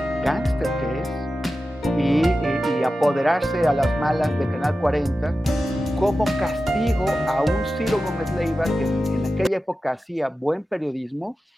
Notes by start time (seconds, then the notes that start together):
Already playing: C2 C3 D#3 G3 C4 D#4 G4 D#5 F5
0.26 C2, closed hi-hat
0.45 kick, closed hi-hat
0.64 D#3 C4 D#4 G4 C5, closed hi-hat
1.04 C4 D#4 G4, closed hi-hat
1.44 snare, closed hi-hat
1.83 A#1 F3 A#3 D4 A#4, closed hi-hat
1.88 A#2
2.23 F5, kick, snare, closed hi-hat
2.44 D5
2.63 A#4, snare, closed hi-hat
2.84 closed hi-hat
3.03 closed hi-hat, high tom
3.42 A#1 C5, closed hi-hat
3.63 closed hi-hat, mid tom
3.82 F3 A#3 D4 A#4 D5, kick, closed hi-hat
4.04 mid tom
4.23 F2 A#3 D4 A#4, closed hi-hat, mid tom
4.45 mid tom
4.64 closed hi-hat, mid tom
4.85 floor tom
5.05 A#1, closed hi-hat, floor tom
5.26 floor tom
5.44 C2 C3 C4 D#4 D5, kick, crash, ride, impact, shaker
5.49 D4 G4
5.67 shaker
5.86 ride, shaker
6.06 shaker
6.26 D#5, snare, ride, shaker
6.47 ride, shaker
6.67 D2 F5, ride, shaker
6.87 kick, shaker
7.06 D#3 C4 D4 G4 D#5, ride, shaker
7.27 shaker
7.47 D#2 C5, kick, ride
7.67 shaker
7.86 C2 D#3 C4 D4 G4, snare, ride, shaker
8.06 ride, shaker
8.26 G1, ride, shaker
8.46 shaker
8.65 G#1 G#3 A#3 C4 D#4, ride, shaker
8.70 A#4
8.85 shaker
9.04 ride, shaker
9.24 shaker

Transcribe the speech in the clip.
gángster que es y, apoderarse a las malas de Canal 40 como castigo a un Ciro Gómez Leiva que en, en aquella época hacía buen periodismo,